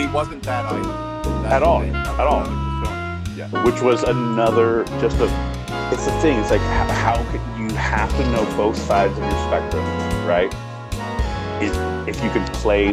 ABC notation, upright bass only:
X:1
M:4/4
L:1/8
Q:"Swing" 1/4=149
K:Db
V:1 name="Upright bass" clef=bass
G,,, z A,,,2 B,,,2 C,,2 | D,,2 _C,,2 D,,2 F,,2 | A,,2 B,,2 C,2 A,, z | D,,2 _C,,2 B,,,2 A,,,2 |
G,,,2 A,,, z B,,,2 C,,2 | D,, z E,,2 D,,2 E,,2 | F,,2 A,, z B,,2 A,, z | G,,2 _F,,2 C,,2 B,,,2 |]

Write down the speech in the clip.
he wasn't that either. That's At all. thing. That was At all. another persona. Yeah, which was another just a it's the thing it's like how, how can you have to know both sides of your spectrum right. It, if you can play